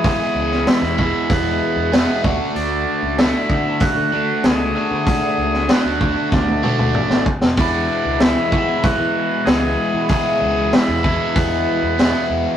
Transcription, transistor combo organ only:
X:1
M:4/4
L:1/8
Q:1/4=96
K:Emix
V:1 name="Transistor combo organ"
G2 E2 B,3 z | D2 E2 F2 G2 | G2 F2 D3 z | D2 E2 F2 G2 |
G2 E2 B,3 z |]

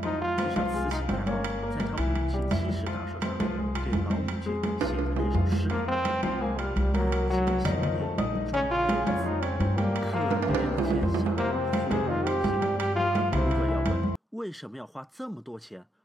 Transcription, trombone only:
X:1
M:4/4
L:1/8
Q:1/4=169
K:Fm
V:1 name="Trombone"
E F2 F2 E C B,- | B,2 z6 | z8 | z8 |
B, C2 C B, G, G, _G,- | _G, G,2 F,3 z2 | D F2 F E C C B,- | B, B,2 G,3 z2 |
B, C2 A F G3 | G F2 =E4 z |]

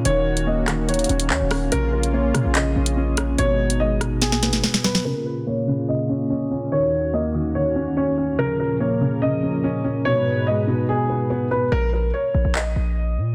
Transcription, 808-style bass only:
X:1
M:4/4
L:1/16
Q:1/4=144
K:Bbphr
V:1 name="808-style bass" clef=bass
E,,,8- E,,,2 E,,,2 E,, E,,,3 | B,,,6 B,, B,,,3 B,,,6 | A,,,8- A,,, B,,,3/2 A,,,3/2 z4 | z16 |
z16 | z16 | z16 | B,,,4 z2 B,,, B,,,3 B,,,4 B,,2 |]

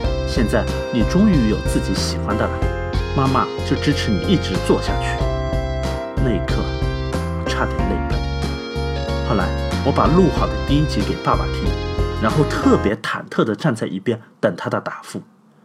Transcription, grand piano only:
X:1
M:4/4
L:1/8
Q:"Swing 16ths" 1/4=93
K:Cphr
V:1 name="Grand piano"
[C=EGc] [CEGc] [CEGB] [CEGc] [CEGc] [CEGB] [CEGB] [CEGc] | [CFAc] [CFAB] [CFAB] [CFAc] [CFAc] [CFAc] [CFAc] [CFAB] | [C=EGc] [CEGc] [CEGB] [CEGc] [CEGB] [CEGc] [CEGc] [CEGc] | [B,DFB] [B,DFB] [B,DFA] [B,DFB] [B,DFB] [B,DFc] [B,DFB] [B,DFB] |
[C=EGc] [CEGc] [CEGB] [CEGc] [_EFAc] [EFAc] [EFAe] [EFAc] |]
V:2 name="Grand piano" clef=bass
G,,3 z4 z | C,3 z4 z | G,,3 z4 z | D,3 z4 z |
G,,3 z C,3 z |]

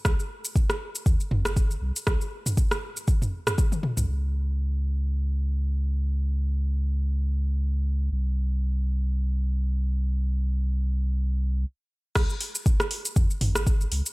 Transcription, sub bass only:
X:1
M:4/4
L:1/16
Q:"Swing 16ths" 1/4=119
K:Dblyd
V:1 name="Sub bass" clef=bass
C,, z6 z E,, z G,,,4 C,, z | C,, z12 z2 C,, | D,,16- | D,,16 |
C,,16- | C,,12 z4 | D,, z6 z F,, z A,,,4 D,, z |]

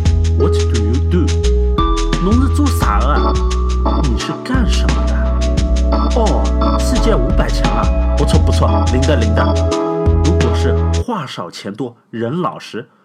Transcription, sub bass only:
X:1
M:4/4
L:1/16
Q:"Swing 16ths" 1/4=87
K:Bdor
V:1 name="Sub bass" clef=bass
E,,8 B,,,2 E,,,3 E,,3 | B,,,8 z2 B,,,6 | B,,,8 F,,,2 F,,,3 B,,,3 | E,,8 z2 E,,6 |]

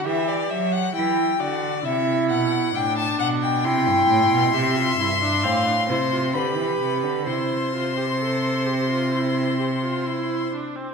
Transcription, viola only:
X:1
M:4/4
L:1/16
Q:1/4=66
K:C
V:1 name="Viola"
G4 E2 ^F2 E4 D4 | E4 G F E D C D E F G4 | E2 F G A2 G F E2 G F E2 D C |]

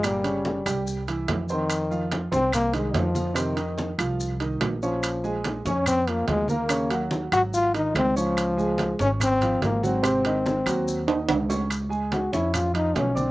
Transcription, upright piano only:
X:1
M:4/4
L:1/8
Q:1/4=144
K:Db
V:1 name="Upright piano"
[B,,B,B] [D,Dd]2 [=G,=G=g]2 [=E,=E=e]2 [Ccc']- | [Ccc'] [F,Ff]2 [Ccc']2 [E,Ee]2 [F,Ff] | [C,Cc] [E,Ee]2 [F,Ff]2 [E,Ee]2 [Ddd']- | [Ddd'] [A,Aa]2 [Ddd']2 [F,Ff]2 [B,Bb] |
[D,Dd] [G,Gg]2 [G,Gg]2 [E,Ee]2 [Ddd']- | [Ddd'] [A,Aa]2 [Ddd']2 [F,Ff]2 [G,Gg] | [C,Cc] [E,Ee]2 [G,Gg]2 [E,Ee]2 [Ddd'] | z [A,Aa]2 [Ddd']2 [F,Ff]2 [=D=d=d'] |]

